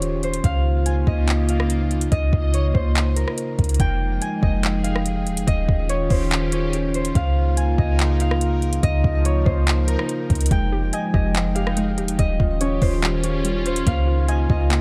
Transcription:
Already playing: 808-style bass D#1, analog synth pad D#3 C#4 F4 G4, synth texture C#4 F4 G4, harp C#5 D#5
0.02 closed hi-hat
0.23 harp C5, closed hi-hat
0.34 closed hi-hat
0.44 808-style bass C#2, analog synth pad C#3 A#3 D#4, synth texture A#3 D#5, harp F5, kick, closed hi-hat
0.86 harp G#5, closed hi-hat
1.07 808-style bass C#2, harp D#5, kick
1.28 clap, closed hi-hat
1.49 harp F5, closed hi-hat
1.60 cross-stick
1.70 closed hi-hat
1.91 closed hi-hat
2.01 closed hi-hat
2.12 808-style bass C#2, harp D#5, kick, closed hi-hat
2.33 808-style bass C#2, kick
2.54 harp C#5, closed hi-hat
2.74 808-style bass C#2, harp C5, kick
2.95 clap, closed hi-hat
3.16 harp A#4, closed hi-hat
3.28 cross-stick
3.38 closed hi-hat
3.59 808-style bass C#2, kick, closed hi-hat
3.64 closed hi-hat
3.69 closed hi-hat
3.74 closed hi-hat
3.80 808-style bass F1, analog synth pad F3 G#3 D#4 G5, synth texture D#4 G4 G#4, harp G5, kick, closed hi-hat
4.22 harp G#5, closed hi-hat
4.42 808-style bass F1, harp D#5, kick
4.63 clap, closed hi-hat
4.84 harp F5, closed hi-hat
4.96 cross-stick
5.06 closed hi-hat
5.27 808-style bass D#1, closed hi-hat
5.37 808-style bass F1, closed hi-hat
5.47 808-style bass D#1, analog synth pad D#3 C#4 F4, synth texture C#4 F4, harp D#5, kick, closed hi-hat
5.69 808-style bass D#1, kick
5.89 harp C#5, closed hi-hat
6.10 808-style bass D#1, harp C5, kick, open hi-hat
6.31 clap, closed hi-hat
6.52 harp C#5, closed hi-hat
6.73 closed hi-hat
6.94 harp C5, closed hi-hat
7.05 closed hi-hat
7.15 808-style bass C#2, analog synth pad C#3 A#3 D#4 F4, synth texture F3 D#4 A#4, harp F5, kick, closed hi-hat
7.57 harp G#5, closed hi-hat
7.78 808-style bass C#2, harp D#5, kick
7.99 clap, closed hi-hat
8.20 harp F5, closed hi-hat
8.31 cross-stick
8.41 closed hi-hat
8.62 closed hi-hat
8.73 closed hi-hat
8.83 808-style bass C#2, harp D#5, kick, closed hi-hat
9.04 808-style bass C#2, kick
9.25 harp C#5, closed hi-hat
9.46 808-style bass C#2, harp C5, kick
9.67 clap, closed hi-hat
9.88 harp A#4, closed hi-hat
9.99 cross-stick
10.09 closed hi-hat
10.30 808-style bass C#2, kick, closed hi-hat
10.35 closed hi-hat
10.41 closed hi-hat
10.46 closed hi-hat
10.51 808-style bass F1, analog synth pad F3 G#3 G5, synth pluck G#3, synth texture G4 G#4, harp G5, kick, closed hi-hat
10.72 synth pluck G4
10.93 synth pluck D#5, harp G#5, closed hi-hat
11.14 808-style bass F1, synth pluck G4, harp D#5, kick
11.35 synth pluck G#3, clap, closed hi-hat
11.55 synth pluck G4, harp F5, closed hi-hat
11.67 cross-stick
11.77 synth pluck G#3, closed hi-hat
11.98 808-style bass D#1, synth pluck G4, closed hi-hat
12.08 808-style bass F1, closed hi-hat
12.19 808-style bass D#1, analog synth pad D#3 C#4 F4, synth pluck G3, synth texture C#4 F4, harp D#5, kick, closed hi-hat
12.40 808-style bass D#1, synth pluck F4, kick
12.61 synth pluck C#4, harp C#5, closed hi-hat
12.82 808-style bass D#1, synth pluck F4, harp C5, kick, open hi-hat
13.02 synth pluck G3, clap, closed hi-hat
13.24 synth pluck F4, harp C#5, closed hi-hat
13.44 synth pluck G3, closed hi-hat
13.66 synth pluck F4, harp C5, closed hi-hat
13.76 closed hi-hat
13.87 808-style bass C#2, analog synth pad C#3 A#3 D#4, synth texture A#3 F4 D#5, synth pluck A#3, harp F5, kick, closed hi-hat
14.07 synth pluck F4
14.28 synth pluck D#5, harp G#5, closed hi-hat
14.50 808-style bass C#2, synth pluck F4, harp D#5, kick
14.70 synth pluck A#3, clap, closed hi-hat

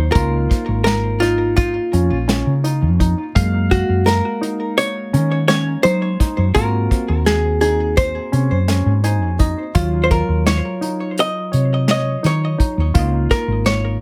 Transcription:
Already playing: fretless electric bass D#2, tine electric piano F#3 D#4, hollow-body jazz guitar C5
0.12 fretless electric bass C#2, tine electric piano A#3 D#4 F4, grand piano F4, hollow-body jazz guitar A#4, kick, closed hi-hat
0.51 kick, snare, closed hi-hat
0.68 fretless electric bass G#1
0.84 hollow-body jazz guitar A#4, snare, closed hi-hat
1.20 grand piano D#4, hollow-body jazz guitar F4, snare, closed hi-hat
1.56 hollow-body jazz guitar F4, kick, closed hi-hat
1.93 fretless electric bass F2, grand piano C#4, closed hi-hat
2.11 fretless electric bass A#1
2.28 grand piano C#4, snare, closed hi-hat
2.47 fretless electric bass C#3
2.64 grand piano D#4, closed hi-hat
2.82 fretless electric bass F2
3.00 grand piano D#4, kick, closed hi-hat
3.35 fretless electric bass F#2, tine electric piano G#3 A#3 F5, grand piano F5, kick, closed hi-hat
3.71 hollow-body jazz guitar F#4, kick, closed hi-hat
3.89 fretless electric bass F#2
4.06 hollow-body jazz guitar A#4, snare, closed hi-hat
4.41 grand piano D#4, closed hi-hat
4.78 hollow-body jazz guitar C#5, closed hi-hat
5.13 fretless electric bass D#3, grand piano C#4, closed hi-hat
5.48 grand piano C#4, hollow-body jazz guitar C#5, snare, closed hi-hat
5.83 fretless electric bass F#3, grand piano D#4, hollow-body jazz guitar C5, closed hi-hat
6.20 grand piano D#4, kick, snare, closed hi-hat
6.38 fretless electric bass F#2
6.55 fretless electric bass G#2, tine electric piano A#3 C4 F#4, grand piano F4, hollow-body jazz guitar A#4, kick, closed hi-hat
6.91 kick, snare, closed hi-hat
7.09 fretless electric bass D#2
7.26 hollow-body jazz guitar G#4, snare, closed hi-hat
7.61 grand piano D#4, hollow-body jazz guitar G#4, closed hi-hat
7.97 hollow-body jazz guitar C5, kick, snare, closed hi-hat
8.32 fretless electric bass C3, grand piano C#4, closed hi-hat
8.51 fretless electric bass F#2
8.68 grand piano C#4, snare, closed hi-hat
8.86 fretless electric bass G#2
9.04 grand piano D#4, tine electric piano G#5, closed hi-hat
9.22 fretless electric bass F2
9.39 grand piano D#4, tine electric piano D#5, kick, closed hi-hat
9.75 fretless electric bass D#2, tine electric piano F#3 F4 C#5, grand piano F4, kick, closed hi-hat
10.04 hollow-body jazz guitar C5
10.11 hollow-body jazz guitar A#4, kick, closed hi-hat
10.29 fretless electric bass D#2
10.47 hollow-body jazz guitar C#5, snare, closed hi-hat
10.81 grand piano D#4, closed hi-hat
11.18 hollow-body jazz guitar D#5, closed hi-hat
11.52 fretless electric bass C3, grand piano C#5, closed hi-hat
11.88 grand piano C#5, hollow-body jazz guitar D#5, snare, closed hi-hat
12.23 fretless electric bass D#3, grand piano D#4, hollow-body jazz guitar C#5, snare, closed hi-hat
12.58 grand piano D#4, kick, closed hi-hat
12.78 fretless electric bass D#2
12.94 fretless electric bass C#2, tine electric piano A#3 D#4 F4, grand piano F4, kick, closed hi-hat
13.31 hollow-body jazz guitar A#4, kick, snare, closed hi-hat
13.48 fretless electric bass G#1
13.66 hollow-body jazz guitar C#5, snare, closed hi-hat

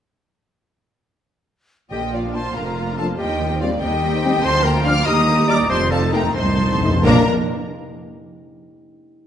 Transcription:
1.90 double bass section A#1, timpani A#2, cello section A#2, viola section D3 F4, clarinet G4, violin section D#5 G5, flute G5
2.02 viola section F3
2.13 viola section A#3, clarinet F4, violin section D5 F5, flute F5
2.24 viola section D4
2.34 french horn section F3 D4, viola section A#3, clarinet C5, violin section A5 C6, flute C6
2.45 viola section F3
2.56 double bass section F1, cello section F2, viola section D3, clarinet A#4, violin section F5 A#5, flute A#5
2.67 viola section F3
2.78 viola section A#3
2.88 viola section D4
2.97 french horn section F3 D4, viola section A#3, clarinet A4, violin section F5 A5, flute A5
3.09 viola section F3
3.17 cello section D#2, double bass section D#2, viola section C3, clarinet G4, violin section D#5 G5, flute G5
3.30 viola section D#3
3.40 viola section G3
3.51 viola section C4
3.60 viola section G3, french horn section G3 C4, clarinet F4, violin section D5 F5, flute F5
3.72 viola section D#3
3.81 cello section D#2, double bass section D#2, viola section C3 D#4, clarinet G4, violin section D#5 G5, flute G5
3.92 viola section D#3
4.03 viola section G3
4.14 viola section C4
4.24 viola section G3, french horn section G3 C4
4.35 viola section D#3
4.43 double bass section D2, cello section D2, viola section D3 F4, clarinet C5, violin section A5 C6, flute C6
4.55 viola section F3
4.63 viola section A#3, clarinet A#4, violin section G5 A#5, flute A#5
4.76 viola section F3
4.84 viola section D3, french horn section F3 D4, clarinet F5, violin section D6 F6, flute F6
4.98 viola section F3
5.06 cello section D#2, double bass section D#2, viola section D#3 G4, clarinet D#5, violin section A#5 D#6, flute F6
5.13 flute D#6
5.18 viola section G3
5.29 viola section A#3
5.40 viola section G3
5.47 viola section D#3, french horn section G3 D#4, clarinet D5, violin section A#5 D6, flute F6
5.55 flute D6
5.60 viola section G3
5.69 double bass section F1, cello section F2, timpani F2, viola section C3 D#4, clarinet C5, violin section A5 C6, flute D6
5.75 flute C6
5.82 timpani F2, viola section D#3
5.90 timpani F2, viola section F3, clarinet A4, violin section F5 A5, flute A5
6.01 timpani F2, viola section A3
6.08 timpani F2
6.13 timpani F2, viola section F3, french horn section A3 D#4, clarinet A#4, violin section G5 A#5, flute A#5
6.23 timpani F2, viola section D#3
6.32 timpani F2, clarinet C5, violin section A5
6.36 double bass section C2, cello section C2, timpani F2, viola section C3, violin section C6, flute C6
6.48 timpani F2, viola section D#3
6.56 timpani F2, viola section F3
6.63 timpani F2
6.71 timpani F2, viola section A3
6.80 timpani F2, viola section F3, french horn section A3 D#4
6.88 timpani F2
6.94 timpani F2, viola section D#3
7.04 double bass section A#1, timpani A#2, cello section A#2, viola section A#3 D4, french horn section A#3 D4, violin section A#4 A#5, clarinet A#4, flute F5

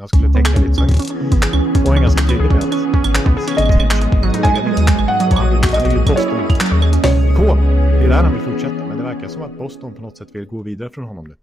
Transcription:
0.13 sub bass C#2, string machine E3 B3 C#4 G#4, synth pluck C#4, kick, closed hi-hat
0.24 synth pluck C#3
0.35 synth pluck B3
0.45 synth pluck G#4, clap, closed hi-hat, claves
0.56 synth pluck C#4, kick, closed hi-hat
0.67 sub bass C#2
0.78 sub bass C#2, synth pluck C#4, claves
0.89 kick, closed hi-hat
0.91 kick, closed hi-hat
0.94 kick, closed hi-hat
0.97 synth pluck C#4, kick, closed hi-hat
0.99 closed hi-hat
1.02 closed hi-hat
1.05 closed hi-hat
1.08 synth pluck C#4, closed hi-hat
1.21 synth pluck C#3
1.32 sub bass G#1, synth pluck B3, kick, closed hi-hat
1.42 synth pluck G#4, clap, closed hi-hat
1.53 sub bass C#2, synth pluck C#4, claves
1.75 synth pluck C#4, kick, closed hi-hat
1.86 sub bass C#2, closed hi-hat
1.96 synth pluck C#4, claves
2.07 synth pluck C#4, kick
2.18 synth pluck C#3, clap, closed hi-hat
2.29 synth pluck B3, closed hi-hat, claves
2.40 sub bass C#2, synth pluck G#4
2.50 sub bass C#2, synth pluck C#4, kick
2.61 closed hi-hat
2.72 synth pluck C#4, closed hi-hat, claves
2.93 synth pluck C#4, kick
3.04 sub bass G#1, synth pluck C#4, closed hi-hat, claves
3.15 synth pluck C#3, clap, closed hi-hat
3.26 sub bass C#2, synth pluck B3, kick
3.37 synth pluck G#4
3.47 synth pluck C#4, closed hi-hat, claves
3.51 claves
3.55 sub bass G#1, felt piano D#5, closed hi-hat, claves
3.58 string machine F#3 D#4, synth texture D#5, claves
3.62 claves
3.65 synth pluck G#3, kick, claves
3.80 claves
3.91 synth pluck G#3, clap, closed hi-hat
4.01 synth pluck G#3, closed hi-hat
4.12 sub bass G#1, synth pluck G#2, kick
4.23 sub bass G#1, synth pluck F#3, claves
4.34 synth pluck D#4, closed hi-hat
4.43 synth pluck G#3, felt piano G#5, kick, closed hi-hat
4.55 claves
4.66 synth pluck G#3
4.77 sub bass D#2, closed hi-hat
4.88 synth pluck G#3, kick, clap, closed hi-hat
4.99 sub bass G#1, synth pluck G#3, claves
5.08 synth pluck G#2, felt piano F#5
5.20 synth pluck F#3, closed hi-hat
5.31 sub bass A#1, string machine A#3 C#4 G#4, synth pluck C#5, kick, closed hi-hat
5.36 claves
5.42 synth pluck F#4
5.63 synth pluck F#4, kick, clap, closed hi-hat
5.66 closed hi-hat
5.69 closed hi-hat
5.72 felt piano D#5, closed hi-hat
5.74 closed hi-hat, claves
5.80 closed hi-hat
5.85 sub bass A#1, synth pluck F#4, closed hi-hat
5.90 closed hi-hat
5.96 sub bass A#1, synth pluck F#4
6.06 synth pluck F#3, kick, closed hi-hat, claves
6.16 synth pluck E4, felt piano C#5, closed hi-hat
6.28 synth pluck C#5
6.39 synth pluck E4
6.50 kick, closed hi-hat, claves
6.55 closed hi-hat
6.60 synth pluck F#3, clap, closed hi-hat
6.66 closed hi-hat
6.71 sub bass D#2, synth pluck C#5
6.82 synth pluck G#4, claves
6.93 synth pluck C#4, closed hi-hat
7.04 sub bass C#2, string machine E3 B3 C#4 G#4, synth pluck C#4, felt piano C#5, snare, floor tom, open hi-hat

